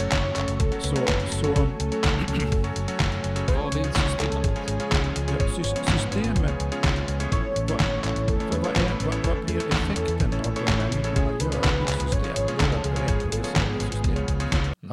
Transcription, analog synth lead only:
0.12 0.61 C#5 loud
0.59 0.85 A4 loud
0.84 1.33 B4 loud
1.32 1.79 A4 loud
1.80 3.20 A4 medium
3.48 3.93 C#5 loud
3.96 4.18 C#5 loud
4.20 4.45 A4 loud
4.44 5.41 G#4 loud
5.40 6.36 C#5 loud
7.32 7.77 C#5 loud
7.80 8.30 C#5 loud
8.29 8.54 A4 loud
8.52 9.26 B4 loud
9.24 9.48 A4 loud
9.48 10.88 A4 loud
11.16 11.42 G#4 loud
11.40 12.14 B4 loud
12.12 12.62 C#5 loud
12.60 12.86 A4 loud
12.84 13.34 G#4 loud
13.32 13.56 A4 medium
13.56 14.24 G#4 medium

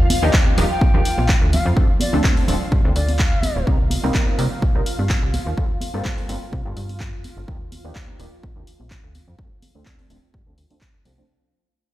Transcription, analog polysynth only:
0.22 0.31 F3 medium
0.22 0.31 A#3 medium
0.22 0.32 D4 medium
0.22 0.32 D#4 medium
0.22 0.32 G4 loud
0.33 0.55 F3 medium
0.33 0.55 A#3 medium
0.33 0.55 D4 medium
0.33 0.55 D#4 medium
0.33 0.55 G4 loud
0.57 0.64 F3 medium
0.57 0.64 A#3 medium
0.57 0.64 D4 medium
0.57 0.64 D#4 medium
0.57 0.64 G4 loud
0.94 0.99 F3 medium
0.94 1.00 A#3 medium
0.94 1.00 D4 medium
0.94 1.00 D#4 medium
0.94 1.00 G4 medium
1.76 1.86 F3 medium
1.76 1.87 A3 medium
1.76 1.87 C4 medium
1.76 1.87 D4 medium
1.76 1.87 A4 medium
2.13 2.22 F3 medium
2.13 2.22 A3 medium
2.13 2.22 C4 medium
2.13 2.22 D4 medium
2.13 2.22 A4 medium
2.24 2.45 F3 medium
2.24 2.45 A3 medium
2.24 2.45 C4 medium
2.24 2.45 D4 medium
2.48 2.54 F3 medium
2.48 2.54 A3 medium
2.48 2.54 C4 medium
2.48 2.54 D4 medium
2.48 2.55 A4 medium
2.84 2.90 F3 medium
2.84 2.90 A3 medium
2.84 2.90 C4 medium
2.84 2.90 D4 medium
2.84 2.90 A4 medium
3.67 3.77 G3 medium
3.67 3.77 A#3 medium
3.67 3.77 C4 medium
3.67 3.77 D#4 medium
3.67 3.77 A#4 medium
4.03 4.12 G3 medium
4.03 4.12 A#3 medium
4.03 4.12 C4 medium
4.03 4.13 D#4 medium
4.03 4.13 A#4 medium
4.38 4.45 G3 medium
4.38 4.45 A#3 medium
4.38 4.45 C4 medium
4.38 4.45 D#4 medium
4.38 4.45 A#4 loud
4.75 4.80 G3 medium
4.75 4.80 A#3 medium
4.75 4.81 C4 medium
4.75 4.81 D#4 medium
4.75 4.81 A#4 medium
5.57 5.67 G3 medium
5.57 5.67 A#3 medium
5.57 5.68 C4 medium
5.57 5.68 F4 medium
5.57 5.68 A4 medium
5.94 6.03 G3 medium
5.94 6.03 A#3 medium
5.94 6.03 C4 medium
5.94 6.03 F4 medium
5.94 6.03 A4 medium
6.05 6.26 G3 medium
6.05 6.26 A#3 medium
6.05 6.27 A4 medium
6.29 6.35 G3 medium
6.29 6.35 A#3 medium
6.29 6.35 C4 medium
6.29 6.35 F4 medium
6.29 6.36 A4 medium
6.65 6.71 G3 medium
6.65 6.71 A#3 medium
6.65 6.71 C4 medium
6.65 6.71 F4 medium
6.65 6.71 A4 medium
7.48 7.58 F3 medium
7.48 7.58 A#3 medium
7.48 7.58 D4 medium
7.48 7.58 D#4 medium
7.48 7.58 G4 medium
7.84 7.93 F3 medium
7.84 7.93 A#3 medium
7.84 7.93 D4 medium
7.84 7.93 D#4 medium
7.84 7.94 G4 loud
7.95 8.17 F3 medium
7.95 8.17 A#3 medium
7.95 8.17 D4 medium
7.95 8.17 D#4 medium
7.95 8.17 G4 medium
8.19 8.26 F3 medium
8.19 8.26 A#3 medium
8.19 8.26 D4 medium
8.19 8.26 D#4 medium
8.19 8.26 G4 loud
8.55 8.61 F3 medium
8.55 8.61 A#3 medium
8.55 8.61 D4 medium
8.55 8.62 D#4 medium
8.55 8.62 G4 medium
9.38 9.48 F3 medium
9.38 9.49 A3 medium
9.38 9.49 C4 medium
9.38 9.49 D4 medium
9.38 9.49 A4 medium
9.75 9.84 F3 medium
9.75 9.84 A3 medium
9.75 9.84 C4 medium
9.75 9.84 D4 medium
9.75 9.84 A4 medium
10.10 10.16 F3 medium
10.10 10.16 A3 medium
10.10 10.16 C4 medium
10.10 10.16 D4 medium
10.10 10.17 A4 medium
10.46 10.52 F3 medium
10.46 10.52 A3 medium
10.46 10.52 C4 medium
10.46 10.52 D4 medium
10.46 10.52 A4 medium
10.70 10.76 F3 medium
10.70 10.76 A3 medium
10.70 10.76 C4 medium
10.70 10.76 D4 medium
10.70 10.76 A4 medium
11.05 11.11 F3 medium
11.05 11.12 A3 medium
11.05 11.12 C4 medium
11.05 11.12 D4 medium
11.05 11.12 A4 medium
11.18 11.23 F3 medium
11.18 11.23 A3 medium
11.18 11.23 C4 medium
11.18 11.24 D4 medium
11.18 11.24 A4 medium

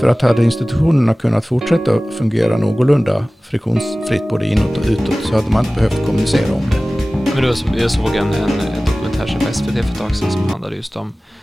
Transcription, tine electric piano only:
0.00 0.23 D#5 medium
0.26 1.06 G#3 medium
0.26 1.06 D#4 medium
0.26 1.06 F4 medium
0.26 1.06 F#4 medium
0.26 1.06 C#5 medium
1.61 2.21 G#3 medium
1.61 2.21 D#4 medium
1.61 2.21 F4 medium
1.61 2.21 F#4 medium
1.61 2.21 C#5 medium
2.42 3.21 G#3 medium
2.42 3.21 D#4 medium
2.42 3.21 F4 medium
2.42 3.21 F#4 medium
2.42 3.21 C#5 medium
3.76 4.36 G#3 medium
3.76 4.36 D#4 medium
3.76 4.36 F4 medium
3.76 4.36 F#4 medium
3.76 4.01 D#5 medium
4.03 4.53 D#5 medium
4.56 5.36 G#3 medium
4.56 5.36 D#4 medium
4.56 5.36 F4 medium
4.56 5.36 G4 medium
4.56 5.36 A#4 medium
5.91 6.51 G#3 medium
5.91 6.51 D#4 medium
5.91 6.51 F4 medium
5.91 6.51 G4 medium
5.91 6.51 A#4 medium
6.71 7.50 G#3 medium
6.71 7.51 D#4 medium
6.71 7.51 F4 medium
6.71 7.51 G4 medium
6.71 7.51 C5 medium
8.06 8.66 G#3 medium
8.06 8.66 D#4 medium
8.06 8.66 F4 medium
8.06 8.66 G4 medium
8.06 8.66 A#4 medium
8.06 8.31 G5 medium
8.34 8.58 F5 medium
8.60 8.85 D#5 medium
8.87 9.66 G#3 medium
8.87 9.66 D#4 medium
8.87 9.66 F4 medium
8.87 9.66 F#4 medium
8.87 9.66 C#5 medium
10.22 10.53 G#3 medium
10.22 10.53 D#4 medium
10.22 10.53 F4 medium
10.22 10.53 F#4 medium
10.22 10.53 G#4 medium

